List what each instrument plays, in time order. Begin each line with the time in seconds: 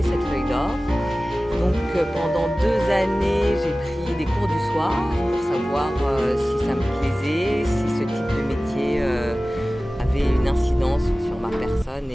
0.01 upright bass F1, nylon-string guitar F2 D#3 G#3 C4, alto flute F4, vibraphone G#4 G5, flute G#4, kick, cross-stick, snare
0.05 vibraphone C5 D#6
0.24 upright bass F1, alto flute D4, snare
0.46 snare
0.67 kick, snare
0.85 upright bass A#1, nylon-string guitar A#2 F3 G#3, vibraphone F4 G#4, flute A#4, kick, cross-stick, snare
0.89 nylon-string guitar D4, vibraphone C5 D5
1.09 snare
1.30 alto flute G#4, snare
1.51 upright bass A#1, nylon-string guitar G3 D4 F4, kick, cross-stick, snare
1.70 upright bass D#2, nylon-string guitar D#3, vibraphone F4 G4, flute G4, alto flute A#4, kick, snare
1.74 vibraphone A#4 D5
1.94 upright bass D#2, snare
2.15 nylon-string guitar G3 D4 F4, flute A#4, alto flute D5, cross-stick, snare
2.36 kick, snare
2.57 upright bass A#1, nylon-string guitar A#2, alto flute C5, kick, snare
2.78 nylon-string guitar G3 D4 F4, vibraphone F4 G4 F5, cross-stick, snare
3.00 alto flute A#4, snare
3.21 upright bass D#2, alto flute B4, kick, snare
3.40 upright bass C#2, nylon-string guitar C#3 B3 F4, vibraphone F4 A#5, flute G#4, kick, cross-stick, snare
3.46 vibraphone D#5
3.63 upright bass C#2, snare
3.84 flute G4, snare
4.05 nylon-string guitar B3 F4 A#4, flute B4, kick, snare
4.26 upright bass G#1, nylon-string guitar G#2, flute A#4, kick, cross-stick, snare
4.48 nylon-string guitar B3 F4 A#4, snare
4.69 alto flute D#4, snare
4.90 upright bass C#2, nylon-string guitar A#3 F4 G#4, kick, cross-stick, snare
5.09 upright bass F#2, nylon-string guitar F#3, vibraphone G#4 A#4 C#5, flute G#4, kick, snare
5.15 alto flute F4, vibraphone F5
5.32 upright bass F#2, snare
5.53 nylon-string guitar A#3 G#4, cross-stick, snare
5.58 alto flute F#4
5.74 kick, snare
5.96 upright bass C#2, nylon-string guitar C#3, alto flute G#4, kick, snare
6.17 nylon-string guitar A#3 F4 G#4, cross-stick, snare
6.39 snare
6.58 upright bass F2, nylon-string guitar F3 A#3 C#4, vibraphone G#4 A#4 C#5 F5, kick, snare
6.78 upright bass G2, nylon-string guitar G2, flute F4, vibraphone G4 A#4, kick, cross-stick, snare
6.82 alto flute G4, vibraphone C#5 F5
7.02 upright bass G2, snare
7.22 snare
7.44 nylon-string guitar G3 C#4 F4, alto flute F4, kick, snare
7.62 upright bass A2, nylon-string guitar A2, vibraphone G4 C5 C#5, flute A4, kick, cross-stick, snare
7.67 vibraphone F5
7.86 nylon-string guitar G3 C#4 F4, snare
8.06 flute G4, alto flute A#4, snare
8.28 upright bass A2, nylon-string guitar G3 C4 F4, flute F4, kick, cross-stick, snare
8.47 upright bass D2, nylon-string guitar D3, vibraphone G4 C5
8.51 alto flute G4, vibraphone E5 F5
8.73 alto flute F4
9.13 nylon-string guitar G3 C4 F4, alto flute A4
9.34 upright bass A1, nylon-string guitar A2
9.56 upright bass A1, nylon-string guitar G3 C4 F4
9.76 vibraphone G4 C5 E5 F5, alto flute G4
9.98 upright bass C2
10.19 upright bass B1, nylon-string guitar B2 A3 D#4 F4, alto flute F#4, vibraphone A4 D#5
10.23 vibraphone F5
10.43 alto flute F4
10.83 nylon-string guitar A3 D#4 F4
11.04 upright bass F#2, nylon-string guitar F#3
11.25 upright bass F#2
11.47 nylon-string guitar A3 D#4 F4, alto flute A4
11.68 upright bass B1